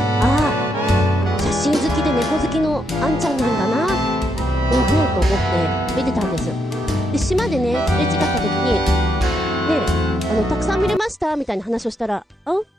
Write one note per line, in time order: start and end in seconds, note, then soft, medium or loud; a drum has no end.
0.00 0.37 G#2 loud
0.00 0.24 B2 medium
0.00 0.37 D3 medium
0.00 0.38 F#3 medium
0.00 0.24 A3 medium
0.00 0.38 B3 medium
0.00 0.25 D4 medium
0.00 0.25 F#4 medium
0.00 0.40 A4 loud
0.00 0.39 D5 loud
0.00 0.40 F#5 loud
0.00 0.40 B5 loud
0.22 kick medium
0.22 ride medium
0.38 0.87 A2 medium
0.38 0.74 B2 medium
0.38 0.72 D3 medium
0.38 0.62 D3 loud
0.38 0.72 F#3 medium
0.38 0.71 A3 loud
0.38 0.62 A3 medium
0.38 0.75 A3 medium
0.38 0.62 B3 medium
0.38 0.75 D4 medium
0.38 0.62 F#4 loud
0.38 0.73 F#4 loud
0.38 0.75 F#4 medium
0.38 0.72 B4 loud
0.38 0.72 D5 loud
0.38 0.73 A5 loud
0.38 kick soft
0.38 ride medium
0.72 1.20 D3 medium
0.72 1.19 F#3 medium
0.72 1.19 A3 medium
0.72 1.20 F#4 loud
0.72 1.20 B4 loud
0.72 1.20 D5 loud
0.72 1.20 A5 loud
0.88 1.37 F#2 loud
0.88 1.24 B2 medium
0.88 1.24 A3 medium
0.88 1.24 D4 medium
0.88 1.25 F#4 medium
0.88 kick soft
0.88 hi-hat pedal medium
0.88 ride medium
1.21 1.85 E3 loud
1.21 1.85 G#3 loud
1.21 1.39 A3 medium
1.21 1.85 D4 loud
1.21 1.39 D4 medium
1.21 1.40 D4 medium
1.21 1.39 F#4 medium
1.21 1.85 G#4 loud
1.21 1.39 A4 medium
1.21 1.39 B4 medium
1.21 1.40 F#5 medium
1.38 1.87 E2 medium
1.38 1.71 B2 medium
1.38 1.71 D3 medium
1.38 1.74 E3 medium
1.38 1.71 G#3 medium
1.38 1.74 G#3 medium
1.38 1.75 D4 medium
1.38 1.73 F4 medium
1.38 1.76 F4 medium
1.38 1.73 B4 medium
1.38 1.73 D5 medium
1.38 1.73 G#5 loud
1.38 kick soft
1.38 ride medium
1.72 2.68 B2 medium
1.72 2.68 D3 medium
1.72 2.68 G#3 medium
1.72 2.69 F4 medium
1.72 2.69 B4 medium
1.72 2.69 D5 medium
1.72 2.69 G#5 loud
1.72 snare medium
1.72 ride medium
1.88 2.37 D2 loud
1.88 2.24 E3 medium
1.88 2.65 E3 loud
1.88 2.65 G#3 medium
1.88 2.24 G#3 medium
1.88 2.65 D4 loud
1.88 2.25 D4 medium
1.88 2.66 F4 loud
1.88 2.25 F4 medium
1.88 hi-hat pedal medium
2.22 snare medium
2.22 ride medium
2.38 2.55 B1 medium
2.38 2.74 E3 medium
2.38 2.74 G#3 medium
2.38 2.75 D4 medium
2.38 2.75 F4 medium
2.38 kick soft
2.55 2.71 G#1 medium
2.72 2.88 E1 medium
2.89 3.20 G#1 medium
2.89 3.24 E3 medium
2.89 3.25 G#3 medium
2.89 3.35 B3 medium
2.89 3.35 D4 medium
2.89 3.36 D4 medium
2.89 3.25 D4 medium
2.89 3.35 F4 medium
2.89 3.26 F4 medium
2.89 3.36 G#4 medium
2.89 3.36 B4 medium
2.89 3.37 F5 medium
2.89 kick soft
2.89 hi-hat pedal medium
2.89 ride medium
3.22 muted upright bass stroke soft
3.22 snare medium
3.22 ride medium
3.36 3.87 A1 medium
3.36 3.84 C3 medium
3.36 3.84 E3 medium
3.36 3.84 A3 medium
3.36 3.74 A3 medium
3.36 3.75 C4 medium
3.36 3.86 G4 medium
3.36 3.86 E5 medium
3.36 kick soft
3.36 ride medium
3.41 3.75 G4 medium
3.41 3.75 B4 medium
3.41 3.86 C5 medium
3.41 3.86 A5 loud
3.73 3.84 C3 medium
3.73 3.84 A3 medium
3.73 3.84 B3 medium
3.73 3.84 G4 loud
3.87 4.05 B1 medium
3.87 4.30 C3 medium
3.87 4.30 E3 medium
3.87 4.30 A3 medium
3.87 4.24 A3 medium
3.87 4.24 C4 medium
3.87 4.30 G4 loud
3.87 4.25 G4 medium
3.87 4.31 C5 medium
3.87 4.30 E5 medium
3.87 4.31 A5 loud
3.87 kick soft
3.87 hi-hat pedal medium
3.87 ride medium
3.91 4.25 B4 medium
4.05 4.21 A1 medium
4.21 4.37 G1 medium
4.21 kick medium
4.21 ride medium
4.35 4.87 C2 loud
4.35 5.21 B2 medium
4.35 5.18 E3 loud
4.35 5.20 G3 medium
4.35 4.74 A3 medium
4.35 5.22 G4 loud
4.35 5.22 C5 loud
4.35 5.20 E5 loud
4.35 4.39 A#5 medium
4.35 5.19 B5 loud
4.35 kick soft
4.35 ride medium
4.40 4.74 C4 medium
4.40 4.75 G4 medium
4.40 4.75 B4 medium
4.71 5.35 B2 loud
4.71 5.35 G3 loud
4.71 5.35 A3 medium
4.71 5.36 G4 loud
4.71 snare medium
4.88 5.04 G2 loud
4.88 5.24 A3 medium
4.88 5.24 C4 medium
4.88 5.25 G4 medium
4.88 5.25 B4 medium
4.88 kick soft
4.88 hi-hat pedal medium
4.88 ride medium
5.04 5.20 E2 medium
5.20 5.37 C2 medium
5.20 6.17 C3 medium
5.20 6.17 E3 medium
5.20 6.17 B3 medium
5.20 6.17 A4 medium
5.20 6.17 E5 loud
5.20 6.17 F#5 loud
5.20 6.17 B5 medium
5.20 kick loud
5.20 crash medium
5.37 5.87 F#2 medium
5.37 5.73 F#3 soft
5.37 5.74 C4 medium
5.37 5.74 E4 medium
5.37 5.75 A4 medium
5.87 6.20 E2 loud
5.87 6.23 F#3 medium
5.87 6.24 C4 medium
5.87 6.24 E4 medium
5.87 6.24 A4 medium
5.87 kick soft
5.87 hi-hat pedal soft
5.87 ride medium
6.20 6.32 D#3 loud
6.20 6.32 A3 medium
6.20 6.32 B3 loud
6.20 6.32 G4 loud
6.20 muted upright bass stroke soft
6.20 ride medium
6.37 6.73 B2 medium
6.37 6.86 B2 loud
6.37 6.73 A3 medium
6.37 6.74 D#4 medium
6.37 6.75 G4 medium
6.37 kick soft
6.37 ride medium
6.70 7.34 D#3 loud
6.70 7.34 A3 loud
6.70 7.34 B3 medium
6.70 7.34 G4 loud
6.70 ride medium
6.87 7.36 G2 medium
6.87 7.23 B2 medium
6.87 7.23 A3 medium
6.87 7.24 D#4 medium
6.87 7.24 G4 medium
6.87 kick soft
6.87 snare soft
6.87 hi-hat pedal medium
6.87 ride medium
7.21 kick medium
7.21 ride medium
7.37 7.86 E2 medium
7.37 7.73 E3 medium
7.37 7.73 G3 medium
7.37 7.74 D4 medium
7.37 7.74 F#4 medium
7.37 kick soft
7.37 ride medium
7.70 7.86 G3 medium
7.70 7.85 B3 medium
7.70 7.86 D4 medium
7.70 7.86 E4 medium
7.70 7.87 G4 medium
7.70 7.86 B4 medium
7.70 7.87 E5 loud
7.86 8.36 F2 medium
7.86 8.22 E3 medium
7.86 8.64 E3 medium
7.86 8.64 G3 loud
7.86 8.23 G3 medium
7.86 8.35 B3 medium
7.86 8.35 D4 medium
7.86 8.36 D4 loud
7.86 8.64 D4 medium
7.86 8.23 D4 medium
7.86 8.24 F#4 medium
7.86 8.35 G4 medium
7.86 8.64 G4 loud
7.86 8.36 B4 loud
7.86 8.36 F#5 loud
7.86 8.37 G5 loud
7.86 kick soft
7.86 hi-hat pedal medium
7.86 ride medium
8.21 snare medium
8.21 ride medium
8.36 8.86 F#2 medium
8.36 8.72 E3 medium
8.36 8.73 G3 medium
8.36 9.20 B3 medium
8.36 9.20 D4 loud
8.36 9.21 D4 loud
8.36 8.74 D4 medium
8.36 9.20 G4 medium
8.36 9.21 G4 loud
8.36 9.21 B4 loud
8.36 9.21 F#5 loud
8.36 kick soft
8.36 ride medium
8.40 8.74 F#4 medium
8.71 kick soft
8.86 9.36 D2 loud
8.86 9.22 E3 medium
8.86 9.23 G3 medium
8.86 9.23 D4 medium
8.86 9.23 F#4 medium
8.86 kick soft
8.86 hi-hat pedal medium
8.86 ride medium
9.20 10.16 A3 medium
9.20 10.16 C4 medium
9.20 10.17 E4 loud
9.20 10.16 F#4 medium
9.20 10.17 A4 medium
9.20 10.17 C5 medium
9.20 10.17 F#5 loud
9.20 kick medium
9.20 crash medium
9.36 9.85 F#2 medium
9.36 9.72 F#2 medium
9.36 9.72 E3 medium
9.36 9.73 A3 medium
9.36 9.73 C4 medium
9.69 9.80 E3 loud
9.69 9.81 A3 loud
9.69 9.81 C4 medium
9.69 9.81 F#4 loud
9.87 10.36 E2 medium
9.87 10.22 F#2 medium
9.87 10.22 E3 medium
9.87 10.23 A3 medium
9.87 10.23 C4 medium
9.87 kick soft
9.87 hi-hat pedal medium
9.87 ride medium
10.20 10.36 A3 medium
10.20 10.36 C4 medium
10.20 10.38 C4 medium
10.20 10.36 E4 medium
10.20 10.38 F#4 medium
10.20 10.38 A4 medium
10.20 10.38 E5 loud
10.20 ride medium
10.37 10.85 B1 loud
10.37 10.72 B2 medium
10.37 10.97 F#3 medium
10.37 10.73 F#3 medium
10.37 10.97 A3 medium
10.37 10.73 A3 medium
10.37 10.97 B3 medium
10.37 10.97 D#4 medium
10.37 10.73 D#4 medium
10.37 10.97 F#4 medium
10.37 10.97 A4 medium
10.37 10.97 D#5 medium
10.37 kick soft
10.70 10.97 D#3 medium
10.70 10.97 A3 loud
10.70 10.97 B3 medium
10.70 10.97 F#4 loud
10.86 10.97 D#2 medium
10.86 10.97 B2 medium
10.86 10.97 F#3 medium
10.86 10.97 A3 medium
10.86 10.97 D#4 medium
10.86 hi-hat pedal medium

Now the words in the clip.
あ、写真好きで猫好きのあんちゃんなんだな。うんふんと思って見てたんです。で、島でね、すれ違った時に、ねえあの、たくさん見れましたみたいな話をしたら、あ